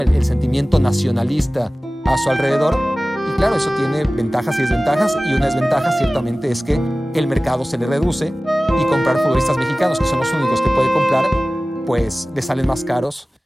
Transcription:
Already playing: steel-string acoustic guitar D3 B3
0.07 upright bass D2, steel-string acoustic guitar G2 F4, kick
0.73 upright bass G2, steel-string acoustic guitar D3 F4, kick
1.17 steel-string acoustic guitar F4
1.38 steel-string acoustic guitar C3, kick
1.83 steel-string acoustic guitar E4
2.05 steel-string acoustic guitar E3 C4, harmonica A#5, kick
2.29 harmonica G5
2.48 steel-string acoustic guitar A#3, harmonica D#5
2.72 steel-string acoustic guitar G2 C4, harmonica C5, kick
2.96 harmonica A#4
3.16 harmonica G4
3.38 steel-string acoustic guitar D3, harmonica G4, kick
3.81 steel-string acoustic guitar E3
4.04 steel-string acoustic guitar F2 F3 A3 D#4 F4, kick
4.47 steel-string acoustic guitar F4, harmonica G5
4.71 steel-string acoustic guitar F3 D#4, harmonica F5, kick
4.95 harmonica D#5
5.15 steel-string acoustic guitar A3
5.20 harmonica G5
5.37 steel-string acoustic guitar C3 D#4, harmonica F5, kick
5.60 harmonica D#5
5.83 harmonica F5
6.04 steel-string acoustic guitar A2, kick
6.47 steel-string acoustic guitar A#2
6.70 steel-string acoustic guitar C3 E3 A#3 C4 E4, kick
7.15 steel-string acoustic guitar E4
7.36 steel-string acoustic guitar E3 C4, kick
7.80 steel-string acoustic guitar A#3
8.02 steel-string acoustic guitar G2 C4, kick
8.46 harmonica D#5
8.69 steel-string acoustic guitar E3 E4, harmonica C5, kick
8.93 harmonica A#4
9.12 steel-string acoustic guitar C4, harmonica D#5
9.33 steel-string acoustic guitar C3, harmonica C5, kick
9.57 harmonica A#4
9.77 steel-string acoustic guitar E4, harmonica D#5
9.99 steel-string acoustic guitar E3 C4, harmonica C5, kick
10.21 harmonica A#4
10.43 steel-string acoustic guitar A#3, harmonica C5
10.66 steel-string acoustic guitar G2 C4, kick
11.32 steel-string acoustic guitar E3 E4, kick
11.75 steel-string acoustic guitar C4
11.98 steel-string acoustic guitar F2, kick
12.42 steel-string acoustic guitar F4
12.64 steel-string acoustic guitar F3 D#4, kick

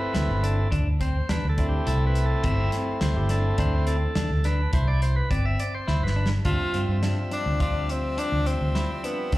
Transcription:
Already playing: tonewheel organ A3 C4 E4 B4
0.14 fingered electric bass D2, clean electric guitar E4, snare, closed hi-hat
0.29 fingered electric bass G1
0.43 clean electric guitar D4, tonewheel organ A4, closed hi-hat
0.72 fingered electric bass D2, clean electric guitar D4, kick, closed hi-hat
1.01 clean electric guitar C4, tonewheel organ C5, kick, closed hi-hat
1.29 fingered electric bass E2, clean electric guitar D4, tonewheel organ B4, snare, closed hi-hat
1.44 fingered electric bass D2
1.49 tonewheel organ A4
1.58 tonewheel organ A3 C4 E4, clean electric guitar D4, kick, closed hi-hat
1.69 tonewheel organ G4
1.87 fingered electric bass C2, clean electric guitar E4, tonewheel organ A4, closed hi-hat
2.07 tonewheel organ B4
2.15 closed hi-hat
2.26 tonewheel organ A4
2.44 fingered electric bass G1, clean electric guitar C4, tonewheel organ E5, kick, closed hi-hat
2.72 snare, closed hi-hat
3.01 fingered electric bass D2, clean electric guitar E4, tonewheel organ C5, snare, closed hi-hat
3.16 fingered electric bass G1, tonewheel organ G4
3.29 clean electric guitar D4, tonewheel organ A4, snare, closed hi-hat
3.58 fingered electric bass D2, tonewheel organ A3 C4 E4 C5, clean electric guitar D4, kick, closed hi-hat
3.87 clean electric guitar C4, tonewheel organ A4, closed hi-hat
4.15 fingered electric bass E2, clean electric guitar D4, snare, closed hi-hat
4.30 fingered electric bass D2
4.44 clean electric guitar D4, tonewheel organ B4, snare, closed hi-hat
4.73 fingered electric bass C2, clean electric guitar E4, tonewheel organ C5, kick, closed hi-hat
4.88 tonewheel organ D5
5.02 tonewheel organ C5, closed hi-hat
5.16 tonewheel organ B4
5.31 fingered electric bass G1, clean electric guitar C4, tonewheel organ D5, kick, closed hi-hat
5.46 tonewheel organ E5
5.59 tonewheel organ D5, closed hi-hat
5.75 tonewheel organ C5
5.88 fingered electric bass D2, clean electric guitar E4, snare
6.03 fingered electric bass G1, tonewheel organ B4
6.07 snare
6.16 clean electric guitar D4
6.26 snare
6.45 fingered electric bass D2, tonewheel organ F3 G3 C4 E5, clean electric guitar D4, tenor saxophone F4, kick, closed hi-hat
6.74 fingered electric bass G2, clean electric guitar C4, closed hi-hat
6.89 fingered electric bass G2
7.03 clean electric guitar D4, snare, closed hi-hat
7.31 clean electric guitar D4, tenor saxophone D4, closed hi-hat
7.46 fingered electric bass D2
7.60 tenor saxophone D4, clean electric guitar F4, kick, closed hi-hat
7.89 tenor saxophone C4, closed hi-hat
8.17 clean electric guitar D4, tenor saxophone D4, closed hi-hat
8.32 fingered electric bass D2
8.46 tenor saxophone C4, closed hi-hat
8.61 fingered electric bass D2
8.75 clean electric guitar E4, snare, closed hi-hat
9.04 tenor saxophone B3, clean electric guitar D4, closed hi-hat
9.32 fingered electric bass D2, tenor saxophone C4, clean electric guitar D4, kick, closed hi-hat

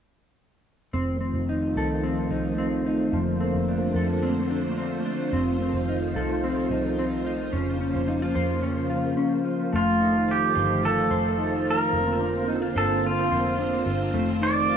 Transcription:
0.93 picked electric bass F1, string machine D#3 F3 A3 F4 C5, clean electric guitar C4
1.21 clean electric guitar C4
1.34 picked electric bass F1
1.49 clean electric guitar D#4
1.76 picked electric bass C2, clean electric guitar A4
2.03 clean electric guitar C4
2.30 picked electric bass C2, clean electric guitar D#4
2.58 clean electric guitar C4
2.86 clean electric guitar D#4
3.12 picked electric bass F1, string machine D3 A#3, clean electric guitar F3
3.40 clean electric guitar C4
3.54 picked electric bass F1
3.68 clean electric guitar D4
3.95 picked electric bass F2, clean electric guitar A4
4.22 clean electric guitar C4
4.50 clean electric guitar D4
4.78 clean electric guitar C4
5.05 clean electric guitar D4
5.33 picked electric bass F1, string machine D#3 F3, clean electric guitar C4
5.61 clean electric guitar C4
5.74 picked electric bass F1
5.89 clean electric guitar D#4
6.15 picked electric bass C2, clean electric guitar A4
6.44 clean electric guitar C4
6.71 picked electric bass C2, clean electric guitar D#4
6.99 clean electric guitar C4
7.26 clean electric guitar D#4
7.53 picked electric bass F1, string machine C#3 F3 A#3, clean electric guitar C#4
7.81 clean electric guitar C#4
7.95 picked electric bass F1
8.08 clean electric guitar D#4
8.22 clean electric guitar F4
8.35 picked electric bass F2, clean electric guitar C5
8.62 clean electric guitar C#4
8.90 clean electric guitar F4
9.17 clean electric guitar C#4
9.45 clean electric guitar F4
9.73 picked electric bass F1, string machine D#3 F3 A3 F4 C5, clean electric guitar A3, pedal steel guitar F4
10.01 clean electric guitar D#4
10.28 clean electric guitar F4, pedal steel guitar G4
10.55 picked electric bass G1, clean electric guitar C5
10.83 clean electric guitar F4, pedal steel guitar A4
11.11 picked electric bass F1, clean electric guitar C5
11.38 clean electric guitar D#4
11.65 clean electric guitar F4
11.71 pedal steel guitar A#4
11.93 picked electric bass F1, string machine D3 A#3 C4
12.20 clean electric guitar D4
12.48 clean electric guitar D#4
12.62 clean electric guitar F4
12.76 picked electric bass G1, pedal steel guitar A4, clean electric guitar C5
13.04 clean electric guitar F4, pedal steel guitar F4
13.31 picked electric bass F1, clean electric guitar C5
13.59 clean electric guitar D4
13.86 picked electric bass G1, clean electric guitar F4
14.13 picked electric bass F1, string machine D#3 F3, clean electric guitar A3
14.41 clean electric guitar D#4, pedal steel guitar D5
14.69 clean electric guitar F4

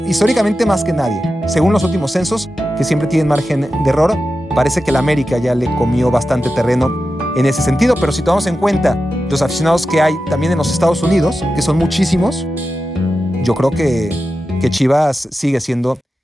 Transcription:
Already playing: fretless electric bass E2, nylon-string guitar E2 B3, steel-string acoustic guitar B3 E4, upright piano G#5
0.27 nylon-string guitar E4, steel-string acoustic guitar G#4, tambourine
0.65 fretless electric bass E2, nylon-string guitar G#3, steel-string acoustic guitar E4, upright piano E5
1.04 nylon-string guitar B3, steel-string acoustic guitar G#4, upright piano G#5
1.23 fretless electric bass E3
1.42 fretless electric bass E2, nylon-string guitar G#3, steel-string acoustic guitar B3, upright piano E5
1.62 fretless electric bass F#2
1.81 fretless electric bass E2, nylon-string guitar E4, steel-string acoustic guitar E4, tambourine
2.19 fretless electric bass G#1, nylon-string guitar G#3, steel-string acoustic guitar G#4
2.58 fretless electric bass A1, nylon-string guitar A2, steel-string acoustic guitar E3, upright piano E5
2.97 nylon-string guitar C#4, steel-string acoustic guitar C#4
3.35 nylon-string guitar E4, steel-string acoustic guitar A4, tambourine
3.73 fretless electric bass C#2, nylon-string guitar A3, steel-string acoustic guitar C#4, upright piano A5
4.11 fretless electric bass E2, nylon-string guitar C#4, steel-string acoustic guitar A4, upright piano A5
4.50 fretless electric bass C#2, nylon-string guitar A3, steel-string acoustic guitar A3, upright piano A5
4.89 fretless electric bass B1, steel-string acoustic guitar C#4, nylon-string guitar E4, tambourine
5.27 fretless electric bass A1, nylon-string guitar A3, steel-string acoustic guitar A4
5.65 fretless electric bass D2, nylon-string guitar D3, steel-string acoustic guitar F#3, upright piano A5
6.04 steel-string acoustic guitar A3, nylon-string guitar D4
6.42 steel-string acoustic guitar D4, nylon-string guitar F#4, tambourine
6.81 fretless electric bass E2, nylon-string guitar A3, steel-string acoustic guitar A3, upright piano D6
7.19 steel-string acoustic guitar D4, nylon-string guitar D4, upright piano D6
7.58 fretless electric bass D2, steel-string acoustic guitar F#3, nylon-string guitar A3, upright piano F#5
7.96 fretless electric bass D2, steel-string acoustic guitar A3, nylon-string guitar F#4, tambourine
8.35 fretless electric bass E2, nylon-string guitar A3, steel-string acoustic guitar D4
8.73 fretless electric bass D2, steel-string acoustic guitar F#3, upright piano F#5
9.11 nylon-string guitar B3, steel-string acoustic guitar C#4
9.31 nylon-string guitar C#4
9.49 steel-string acoustic guitar D4, nylon-string guitar F#4, tambourine
9.88 fretless electric bass F#2, nylon-string guitar B3, steel-string acoustic guitar C#4, upright piano B5
10.26 fretless electric bass F#1, nylon-string guitar C#4, steel-string acoustic guitar D4
10.64 fretless electric bass E2, steel-string acoustic guitar F#3, nylon-string guitar B3
11.03 fretless electric bass D2, steel-string acoustic guitar B3, nylon-string guitar F#4, upright piano E5, tambourine
11.22 steel-string acoustic guitar C#4, upright piano F#5
11.41 fretless electric bass C#2, nylon-string guitar B3, steel-string acoustic guitar D4, upright piano G#5
11.79 nylon-string guitar E2, fretless electric bass E2, steel-string acoustic guitar B3
12.18 nylon-string guitar B3, steel-string acoustic guitar E4
12.56 steel-string acoustic guitar G#4, nylon-string guitar G#4, tambourine
12.95 fretless electric bass F#2, nylon-string guitar G#3, steel-string acoustic guitar E4
13.33 nylon-string guitar B3, steel-string acoustic guitar G#4
13.72 fretless electric bass E2, nylon-string guitar G#3, steel-string acoustic guitar B3
14.11 fretless electric bass E2, steel-string acoustic guitar E4, nylon-string guitar G#4, tambourine
14.49 fretless electric bass F#2, nylon-string guitar G#3, steel-string acoustic guitar G#4

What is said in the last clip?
Históricamente más que nadie. Según los últimos censos, que siempre tienen margen de error. Parece que el América ya le comió bastante terreno en ese sentido, pero si tomamos en cuenta los aficionados que hay también en los Estados Unidos, que son muchísimos, yo creo que, que Chivas sigue siendo